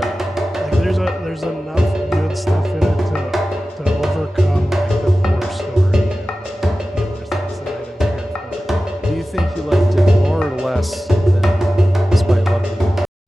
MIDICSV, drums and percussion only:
0, 0, Header, 1, 5, 480
1, 0, Start_track
1, 0, Tempo, 347423
1, 2451, Time_signature, 12, 3, 24, 8
1, 8680, Tempo, 342857
1, 18156, End_track
2, 0, Start_track
2, 0, Title_t, "Bombo"
2, 38, Note_on_c, 9, 37, 102
2, 176, Note_off_c, 9, 37, 0
2, 284, Note_on_c, 9, 37, 36
2, 422, Note_off_c, 9, 37, 0
2, 997, Note_on_c, 9, 43, 106
2, 1135, Note_off_c, 9, 43, 0
2, 1242, Note_on_c, 9, 37, 32
2, 1380, Note_off_c, 9, 37, 0
2, 1483, Note_on_c, 9, 37, 103
2, 1622, Note_off_c, 9, 37, 0
2, 1727, Note_on_c, 9, 37, 33
2, 1865, Note_off_c, 9, 37, 0
2, 2445, Note_on_c, 9, 43, 105
2, 2583, Note_off_c, 9, 43, 0
2, 2934, Note_on_c, 9, 37, 95
2, 3072, Note_off_c, 9, 37, 0
2, 3413, Note_on_c, 9, 37, 31
2, 3551, Note_off_c, 9, 37, 0
2, 3890, Note_on_c, 9, 43, 94
2, 4028, Note_off_c, 9, 43, 0
2, 4126, Note_on_c, 9, 37, 30
2, 4264, Note_off_c, 9, 37, 0
2, 4357, Note_on_c, 9, 37, 102
2, 4495, Note_off_c, 9, 37, 0
2, 5327, Note_on_c, 9, 43, 89
2, 5465, Note_off_c, 9, 43, 0
2, 5575, Note_on_c, 9, 37, 31
2, 5713, Note_off_c, 9, 37, 0
2, 6285, Note_on_c, 9, 43, 89
2, 6423, Note_off_c, 9, 43, 0
2, 7246, Note_on_c, 9, 37, 104
2, 7246, Note_on_c, 9, 43, 108
2, 7384, Note_off_c, 9, 37, 0
2, 7384, Note_off_c, 9, 43, 0
2, 8206, Note_on_c, 9, 43, 99
2, 8344, Note_off_c, 9, 43, 0
2, 8455, Note_on_c, 9, 37, 31
2, 8593, Note_off_c, 9, 37, 0
2, 8688, Note_on_c, 9, 37, 98
2, 8828, Note_off_c, 9, 37, 0
2, 9175, Note_on_c, 9, 43, 94
2, 9315, Note_off_c, 9, 43, 0
2, 10127, Note_on_c, 9, 37, 97
2, 10267, Note_off_c, 9, 37, 0
2, 11091, Note_on_c, 9, 43, 96
2, 11231, Note_off_c, 9, 43, 0
2, 11339, Note_on_c, 9, 37, 30
2, 11479, Note_off_c, 9, 37, 0
2, 11580, Note_on_c, 9, 37, 98
2, 11720, Note_off_c, 9, 37, 0
2, 12055, Note_on_c, 9, 43, 91
2, 12195, Note_off_c, 9, 43, 0
2, 13016, Note_on_c, 9, 37, 104
2, 13016, Note_on_c, 9, 43, 103
2, 13156, Note_off_c, 9, 37, 0
2, 13156, Note_off_c, 9, 43, 0
2, 13975, Note_on_c, 9, 43, 98
2, 14115, Note_off_c, 9, 43, 0
2, 14468, Note_on_c, 9, 37, 102
2, 14608, Note_off_c, 9, 37, 0
2, 14939, Note_on_c, 9, 43, 95
2, 15079, Note_off_c, 9, 43, 0
2, 15425, Note_on_c, 9, 37, 33
2, 15565, Note_off_c, 9, 37, 0
2, 15660, Note_on_c, 9, 37, 34
2, 15800, Note_off_c, 9, 37, 0
2, 15901, Note_on_c, 9, 37, 110
2, 15901, Note_on_c, 9, 43, 106
2, 16041, Note_off_c, 9, 37, 0
2, 16041, Note_off_c, 9, 43, 0
2, 16858, Note_on_c, 9, 43, 111
2, 16998, Note_off_c, 9, 43, 0
2, 17112, Note_on_c, 9, 37, 34
2, 17252, Note_off_c, 9, 37, 0
2, 17344, Note_on_c, 9, 37, 100
2, 17484, Note_off_c, 9, 37, 0
2, 17823, Note_on_c, 9, 43, 106
2, 17963, Note_off_c, 9, 43, 0
2, 18156, End_track
3, 0, Start_track
3, 0, Title_t, "Djembe"
3, 30, Note_on_c, 9, 62, 100
3, 169, Note_off_c, 9, 62, 0
3, 271, Note_on_c, 9, 62, 86
3, 291, Note_on_c, 9, 63, 53
3, 409, Note_off_c, 9, 62, 0
3, 429, Note_off_c, 9, 63, 0
3, 511, Note_on_c, 9, 62, 84
3, 522, Note_off_c, 9, 62, 0
3, 522, Note_on_c, 9, 62, 73
3, 660, Note_off_c, 9, 62, 0
3, 753, Note_on_c, 9, 62, 82
3, 891, Note_off_c, 9, 62, 0
3, 992, Note_on_c, 9, 63, 80
3, 1006, Note_off_c, 9, 63, 0
3, 1006, Note_on_c, 9, 62, 23
3, 1006, Note_on_c, 9, 63, 82
3, 1006, Note_on_c, 9, 64, 81
3, 1145, Note_off_c, 9, 62, 0
3, 1145, Note_off_c, 9, 63, 0
3, 1145, Note_off_c, 9, 64, 0
3, 1239, Note_on_c, 9, 63, 77
3, 1251, Note_on_c, 9, 62, 60
3, 1378, Note_off_c, 9, 63, 0
3, 1389, Note_off_c, 9, 62, 0
3, 1733, Note_on_c, 9, 63, 59
3, 1871, Note_off_c, 9, 63, 0
3, 1973, Note_on_c, 9, 62, 80
3, 2111, Note_off_c, 9, 62, 0
3, 2219, Note_on_c, 9, 62, 25
3, 2357, Note_off_c, 9, 62, 0
3, 2449, Note_on_c, 9, 63, 98
3, 2459, Note_off_c, 9, 63, 0
3, 2459, Note_on_c, 9, 63, 82
3, 2459, Note_on_c, 9, 64, 80
3, 2597, Note_off_c, 9, 63, 0
3, 2597, Note_off_c, 9, 64, 0
3, 2700, Note_on_c, 9, 62, 63
3, 2838, Note_off_c, 9, 62, 0
3, 2928, Note_on_c, 9, 63, 103
3, 3066, Note_off_c, 9, 63, 0
3, 3183, Note_on_c, 9, 63, 61
3, 3321, Note_off_c, 9, 63, 0
3, 3410, Note_on_c, 9, 63, 113
3, 3424, Note_on_c, 9, 62, 83
3, 3549, Note_off_c, 9, 63, 0
3, 3562, Note_off_c, 9, 62, 0
3, 3890, Note_on_c, 9, 63, 102
3, 3906, Note_off_c, 9, 63, 0
3, 3906, Note_on_c, 9, 63, 82
3, 3906, Note_on_c, 9, 64, 80
3, 4044, Note_off_c, 9, 63, 0
3, 4044, Note_off_c, 9, 64, 0
3, 4130, Note_on_c, 9, 63, 105
3, 4141, Note_on_c, 9, 62, 60
3, 4269, Note_off_c, 9, 63, 0
3, 4279, Note_off_c, 9, 62, 0
3, 4609, Note_on_c, 9, 62, 105
3, 4624, Note_on_c, 9, 63, 64
3, 4747, Note_off_c, 9, 62, 0
3, 4762, Note_off_c, 9, 63, 0
3, 4856, Note_on_c, 9, 62, 82
3, 4994, Note_off_c, 9, 62, 0
3, 5337, Note_on_c, 9, 63, 85
3, 5337, Note_on_c, 9, 64, 86
3, 5475, Note_off_c, 9, 63, 0
3, 5475, Note_off_c, 9, 64, 0
3, 5571, Note_on_c, 9, 62, 90
3, 5709, Note_off_c, 9, 62, 0
3, 6049, Note_on_c, 9, 64, 90
3, 6054, Note_on_c, 9, 62, 25
3, 6054, Note_on_c, 9, 63, 62
3, 6187, Note_off_c, 9, 64, 0
3, 6192, Note_off_c, 9, 62, 0
3, 6192, Note_off_c, 9, 63, 0
3, 6294, Note_on_c, 9, 62, 79
3, 6432, Note_off_c, 9, 62, 0
3, 6521, Note_on_c, 9, 62, 92
3, 6659, Note_off_c, 9, 62, 0
3, 6778, Note_on_c, 9, 63, 82
3, 6778, Note_on_c, 9, 64, 77
3, 6916, Note_off_c, 9, 63, 0
3, 6916, Note_off_c, 9, 64, 0
3, 7004, Note_on_c, 9, 64, 82
3, 7142, Note_off_c, 9, 64, 0
3, 7261, Note_on_c, 9, 62, 23
3, 7400, Note_off_c, 9, 62, 0
3, 7482, Note_on_c, 9, 62, 86
3, 7498, Note_on_c, 9, 63, 60
3, 7620, Note_off_c, 9, 62, 0
3, 7637, Note_off_c, 9, 63, 0
3, 7728, Note_on_c, 9, 62, 74
3, 7867, Note_off_c, 9, 62, 0
3, 7961, Note_on_c, 9, 64, 89
3, 8100, Note_off_c, 9, 64, 0
3, 8202, Note_on_c, 9, 63, 76
3, 8202, Note_on_c, 9, 64, 73
3, 8340, Note_off_c, 9, 63, 0
3, 8340, Note_off_c, 9, 64, 0
3, 8928, Note_on_c, 9, 62, 23
3, 8928, Note_on_c, 9, 63, 59
3, 9068, Note_off_c, 9, 62, 0
3, 9068, Note_off_c, 9, 63, 0
3, 9163, Note_on_c, 9, 62, 86
3, 9172, Note_off_c, 9, 62, 0
3, 9172, Note_on_c, 9, 62, 79
3, 9312, Note_off_c, 9, 62, 0
3, 9649, Note_on_c, 9, 63, 80
3, 9649, Note_on_c, 9, 64, 83
3, 9789, Note_off_c, 9, 63, 0
3, 9789, Note_off_c, 9, 64, 0
3, 10130, Note_on_c, 9, 62, 85
3, 10136, Note_off_c, 9, 62, 0
3, 10136, Note_on_c, 9, 62, 24
3, 10276, Note_off_c, 9, 62, 0
3, 10366, Note_on_c, 9, 63, 64
3, 10506, Note_off_c, 9, 63, 0
3, 10608, Note_on_c, 9, 62, 90
3, 10748, Note_off_c, 9, 62, 0
3, 11087, Note_on_c, 9, 63, 86
3, 11087, Note_on_c, 9, 64, 88
3, 11093, Note_on_c, 9, 62, 78
3, 11227, Note_off_c, 9, 63, 0
3, 11227, Note_off_c, 9, 64, 0
3, 11233, Note_off_c, 9, 62, 0
3, 11806, Note_on_c, 9, 62, 26
3, 11806, Note_on_c, 9, 63, 67
3, 11946, Note_off_c, 9, 62, 0
3, 11946, Note_off_c, 9, 63, 0
3, 12050, Note_on_c, 9, 62, 86
3, 12051, Note_off_c, 9, 62, 0
3, 12051, Note_on_c, 9, 62, 90
3, 12191, Note_off_c, 9, 62, 0
3, 12532, Note_on_c, 9, 63, 88
3, 12532, Note_on_c, 9, 64, 91
3, 12672, Note_off_c, 9, 63, 0
3, 12672, Note_off_c, 9, 64, 0
3, 13025, Note_on_c, 9, 62, 24
3, 13165, Note_off_c, 9, 62, 0
3, 13262, Note_on_c, 9, 63, 64
3, 13402, Note_off_c, 9, 63, 0
3, 13490, Note_on_c, 9, 63, 117
3, 13508, Note_on_c, 9, 62, 83
3, 13615, Note_on_c, 9, 64, 86
3, 13630, Note_off_c, 9, 63, 0
3, 13648, Note_off_c, 9, 62, 0
3, 13755, Note_off_c, 9, 64, 0
3, 13851, Note_on_c, 9, 63, 115
3, 13970, Note_on_c, 9, 64, 84
3, 13985, Note_off_c, 9, 63, 0
3, 13985, Note_off_c, 9, 64, 0
3, 13985, Note_on_c, 9, 62, 27
3, 13985, Note_on_c, 9, 63, 86
3, 13985, Note_on_c, 9, 64, 88
3, 14125, Note_off_c, 9, 62, 0
3, 14125, Note_off_c, 9, 63, 0
3, 14125, Note_off_c, 9, 64, 0
3, 14470, Note_on_c, 9, 62, 26
3, 14610, Note_off_c, 9, 62, 0
3, 14707, Note_on_c, 9, 63, 66
3, 14847, Note_off_c, 9, 63, 0
3, 14942, Note_on_c, 9, 62, 80
3, 15082, Note_off_c, 9, 62, 0
3, 15186, Note_on_c, 9, 62, 26
3, 15326, Note_off_c, 9, 62, 0
3, 15418, Note_on_c, 9, 63, 99
3, 15427, Note_off_c, 9, 63, 0
3, 15427, Note_on_c, 9, 62, 26
3, 15427, Note_on_c, 9, 63, 83
3, 15427, Note_on_c, 9, 64, 90
3, 15567, Note_off_c, 9, 62, 0
3, 15567, Note_off_c, 9, 63, 0
3, 15567, Note_off_c, 9, 64, 0
3, 15653, Note_on_c, 9, 64, 82
3, 15665, Note_off_c, 9, 64, 0
3, 15665, Note_on_c, 9, 64, 47
3, 15805, Note_off_c, 9, 64, 0
3, 15891, Note_on_c, 9, 62, 86
3, 15909, Note_on_c, 9, 64, 50
3, 16031, Note_off_c, 9, 62, 0
3, 16049, Note_off_c, 9, 64, 0
3, 16138, Note_on_c, 9, 63, 112
3, 16145, Note_on_c, 9, 64, 59
3, 16278, Note_off_c, 9, 63, 0
3, 16285, Note_off_c, 9, 64, 0
3, 16374, Note_on_c, 9, 64, 85
3, 16382, Note_on_c, 9, 62, 65
3, 16514, Note_off_c, 9, 64, 0
3, 16522, Note_off_c, 9, 62, 0
3, 16612, Note_on_c, 9, 62, 83
3, 16620, Note_off_c, 9, 62, 0
3, 16620, Note_on_c, 9, 62, 73
3, 16760, Note_off_c, 9, 62, 0
3, 16845, Note_on_c, 9, 63, 109
3, 16857, Note_off_c, 9, 63, 0
3, 16857, Note_on_c, 9, 63, 86
3, 16857, Note_on_c, 9, 64, 85
3, 16997, Note_off_c, 9, 63, 0
3, 16997, Note_off_c, 9, 64, 0
3, 17088, Note_on_c, 9, 64, 90
3, 17228, Note_off_c, 9, 64, 0
3, 17326, Note_on_c, 9, 62, 81
3, 17466, Note_off_c, 9, 62, 0
3, 17571, Note_on_c, 9, 62, 27
3, 17571, Note_on_c, 9, 63, 67
3, 17711, Note_off_c, 9, 62, 0
3, 17711, Note_off_c, 9, 63, 0
3, 17806, Note_on_c, 9, 63, 110
3, 17813, Note_on_c, 9, 62, 87
3, 17946, Note_off_c, 9, 63, 0
3, 17953, Note_off_c, 9, 62, 0
3, 18048, Note_on_c, 9, 62, 89
3, 18156, Note_off_c, 9, 62, 0
3, 18156, End_track
4, 0, Start_track
4, 0, Title_t, "Shekere"
4, 755, Note_on_c, 9, 82, 18
4, 893, Note_off_c, 9, 82, 0
4, 1003, Note_on_c, 9, 82, 67
4, 1141, Note_off_c, 9, 82, 0
4, 2450, Note_on_c, 9, 82, 63
4, 2588, Note_off_c, 9, 82, 0
4, 2934, Note_on_c, 9, 82, 19
4, 3073, Note_off_c, 9, 82, 0
4, 3416, Note_on_c, 9, 82, 18
4, 3555, Note_off_c, 9, 82, 0
4, 3893, Note_on_c, 9, 82, 65
4, 4031, Note_off_c, 9, 82, 0
4, 4135, Note_on_c, 9, 82, 18
4, 4273, Note_off_c, 9, 82, 0
4, 4373, Note_on_c, 9, 82, 19
4, 4511, Note_off_c, 9, 82, 0
4, 4856, Note_on_c, 9, 82, 18
4, 4994, Note_off_c, 9, 82, 0
4, 5105, Note_on_c, 9, 82, 19
4, 5243, Note_off_c, 9, 82, 0
4, 5331, Note_on_c, 9, 82, 61
4, 5469, Note_off_c, 9, 82, 0
4, 5570, Note_on_c, 9, 82, 19
4, 5708, Note_off_c, 9, 82, 0
4, 6054, Note_on_c, 9, 82, 51
4, 6192, Note_off_c, 9, 82, 0
4, 6291, Note_on_c, 9, 82, 19
4, 6429, Note_off_c, 9, 82, 0
4, 6527, Note_on_c, 9, 82, 19
4, 6665, Note_off_c, 9, 82, 0
4, 6758, Note_on_c, 9, 82, 71
4, 6896, Note_off_c, 9, 82, 0
4, 7007, Note_on_c, 9, 82, 20
4, 7145, Note_off_c, 9, 82, 0
4, 7491, Note_on_c, 9, 82, 53
4, 7629, Note_off_c, 9, 82, 0
4, 7727, Note_on_c, 9, 82, 22
4, 7865, Note_off_c, 9, 82, 0
4, 7964, Note_on_c, 9, 82, 22
4, 8102, Note_off_c, 9, 82, 0
4, 8196, Note_on_c, 9, 82, 70
4, 8334, Note_off_c, 9, 82, 0
4, 8431, Note_on_c, 9, 82, 21
4, 8569, Note_off_c, 9, 82, 0
4, 8916, Note_on_c, 9, 82, 56
4, 9056, Note_off_c, 9, 82, 0
4, 9161, Note_on_c, 9, 82, 21
4, 9301, Note_off_c, 9, 82, 0
4, 9399, Note_on_c, 9, 82, 20
4, 9539, Note_off_c, 9, 82, 0
4, 9638, Note_on_c, 9, 82, 70
4, 9778, Note_off_c, 9, 82, 0
4, 9885, Note_on_c, 9, 82, 20
4, 10025, Note_off_c, 9, 82, 0
4, 10368, Note_on_c, 9, 82, 48
4, 10508, Note_off_c, 9, 82, 0
4, 10619, Note_on_c, 9, 82, 20
4, 10759, Note_off_c, 9, 82, 0
4, 10853, Note_on_c, 9, 82, 21
4, 10993, Note_off_c, 9, 82, 0
4, 11089, Note_on_c, 9, 82, 65
4, 11229, Note_off_c, 9, 82, 0
4, 11337, Note_on_c, 9, 82, 19
4, 11477, Note_off_c, 9, 82, 0
4, 11819, Note_on_c, 9, 82, 49
4, 11959, Note_off_c, 9, 82, 0
4, 12064, Note_on_c, 9, 82, 19
4, 12204, Note_off_c, 9, 82, 0
4, 12306, Note_on_c, 9, 82, 18
4, 12446, Note_off_c, 9, 82, 0
4, 12542, Note_on_c, 9, 82, 65
4, 12682, Note_off_c, 9, 82, 0
4, 12784, Note_on_c, 9, 82, 20
4, 12924, Note_off_c, 9, 82, 0
4, 13260, Note_on_c, 9, 82, 49
4, 13400, Note_off_c, 9, 82, 0
4, 13499, Note_on_c, 9, 82, 19
4, 13639, Note_off_c, 9, 82, 0
4, 13742, Note_on_c, 9, 82, 21
4, 13882, Note_off_c, 9, 82, 0
4, 13989, Note_on_c, 9, 82, 64
4, 14129, Note_off_c, 9, 82, 0
4, 14221, Note_on_c, 9, 82, 19
4, 14361, Note_off_c, 9, 82, 0
4, 14472, Note_on_c, 9, 82, 19
4, 14612, Note_off_c, 9, 82, 0
4, 14705, Note_on_c, 9, 82, 50
4, 14845, Note_off_c, 9, 82, 0
4, 14948, Note_on_c, 9, 82, 18
4, 15088, Note_off_c, 9, 82, 0
4, 15422, Note_on_c, 9, 82, 64
4, 15562, Note_off_c, 9, 82, 0
4, 15900, Note_on_c, 9, 82, 19
4, 16040, Note_off_c, 9, 82, 0
4, 16135, Note_on_c, 9, 82, 50
4, 16275, Note_off_c, 9, 82, 0
4, 16851, Note_on_c, 9, 82, 67
4, 16991, Note_off_c, 9, 82, 0
4, 17097, Note_on_c, 9, 82, 20
4, 17237, Note_off_c, 9, 82, 0
4, 17584, Note_on_c, 9, 82, 51
4, 17724, Note_off_c, 9, 82, 0
4, 17819, Note_on_c, 9, 82, 20
4, 17959, Note_off_c, 9, 82, 0
4, 18056, Note_on_c, 9, 82, 20
4, 18156, Note_off_c, 9, 82, 0
4, 18156, End_track
5, 0, Start_track
5, 0, Title_t, "Drums"
5, 279, Note_on_c, 9, 56, 55
5, 417, Note_off_c, 9, 56, 0
5, 763, Note_on_c, 9, 56, 56
5, 901, Note_off_c, 9, 56, 0
5, 1005, Note_on_c, 9, 56, 53
5, 1143, Note_off_c, 9, 56, 0
5, 1477, Note_on_c, 9, 56, 53
5, 1615, Note_off_c, 9, 56, 0
5, 1970, Note_on_c, 9, 56, 56
5, 2108, Note_off_c, 9, 56, 0
5, 2449, Note_on_c, 9, 56, 70
5, 2587, Note_off_c, 9, 56, 0
5, 2694, Note_on_c, 9, 56, 53
5, 2832, Note_off_c, 9, 56, 0
5, 3179, Note_on_c, 9, 56, 54
5, 3317, Note_off_c, 9, 56, 0
5, 3661, Note_on_c, 9, 56, 54
5, 3799, Note_off_c, 9, 56, 0
5, 3894, Note_on_c, 9, 56, 56
5, 4033, Note_off_c, 9, 56, 0
5, 4382, Note_on_c, 9, 56, 49
5, 4520, Note_off_c, 9, 56, 0
5, 4863, Note_on_c, 9, 56, 54
5, 5001, Note_off_c, 9, 56, 0
5, 5341, Note_on_c, 9, 56, 78
5, 5479, Note_off_c, 9, 56, 0
5, 5578, Note_on_c, 9, 56, 65
5, 5716, Note_off_c, 9, 56, 0
5, 6055, Note_on_c, 9, 56, 59
5, 6194, Note_off_c, 9, 56, 0
5, 6534, Note_on_c, 9, 56, 62
5, 6672, Note_off_c, 9, 56, 0
5, 6776, Note_on_c, 9, 56, 61
5, 6914, Note_off_c, 9, 56, 0
5, 7247, Note_on_c, 9, 56, 60
5, 7386, Note_off_c, 9, 56, 0
5, 7731, Note_on_c, 9, 56, 59
5, 7870, Note_off_c, 9, 56, 0
5, 8204, Note_on_c, 9, 56, 78
5, 8342, Note_off_c, 9, 56, 0
5, 8443, Note_on_c, 9, 56, 60
5, 8581, Note_off_c, 9, 56, 0
5, 8922, Note_on_c, 9, 56, 57
5, 9062, Note_off_c, 9, 56, 0
5, 9402, Note_on_c, 9, 56, 59
5, 9542, Note_off_c, 9, 56, 0
5, 9644, Note_on_c, 9, 56, 61
5, 9784, Note_off_c, 9, 56, 0
5, 10129, Note_on_c, 9, 56, 58
5, 10269, Note_off_c, 9, 56, 0
5, 10619, Note_on_c, 9, 56, 56
5, 10759, Note_off_c, 9, 56, 0
5, 11102, Note_on_c, 9, 56, 71
5, 11242, Note_off_c, 9, 56, 0
5, 11339, Note_on_c, 9, 56, 57
5, 11479, Note_off_c, 9, 56, 0
5, 11820, Note_on_c, 9, 56, 57
5, 11960, Note_off_c, 9, 56, 0
5, 12301, Note_on_c, 9, 56, 58
5, 12441, Note_off_c, 9, 56, 0
5, 12536, Note_on_c, 9, 56, 57
5, 12676, Note_off_c, 9, 56, 0
5, 13019, Note_on_c, 9, 56, 60
5, 13159, Note_off_c, 9, 56, 0
5, 13510, Note_on_c, 9, 56, 62
5, 13650, Note_off_c, 9, 56, 0
5, 13993, Note_on_c, 9, 56, 77
5, 14133, Note_off_c, 9, 56, 0
5, 14233, Note_on_c, 9, 56, 58
5, 14373, Note_off_c, 9, 56, 0
5, 14702, Note_on_c, 9, 56, 57
5, 14842, Note_off_c, 9, 56, 0
5, 15183, Note_on_c, 9, 56, 53
5, 15323, Note_off_c, 9, 56, 0
5, 15427, Note_on_c, 9, 56, 55
5, 15567, Note_off_c, 9, 56, 0
5, 15908, Note_on_c, 9, 56, 53
5, 16048, Note_off_c, 9, 56, 0
5, 16383, Note_on_c, 9, 56, 52
5, 16523, Note_off_c, 9, 56, 0
5, 16853, Note_on_c, 9, 56, 64
5, 16993, Note_off_c, 9, 56, 0
5, 17093, Note_on_c, 9, 56, 49
5, 17233, Note_off_c, 9, 56, 0
5, 17580, Note_on_c, 9, 56, 52
5, 17720, Note_off_c, 9, 56, 0
5, 18057, Note_on_c, 9, 56, 51
5, 18156, Note_off_c, 9, 56, 0
5, 18156, End_track
0, 0, End_of_file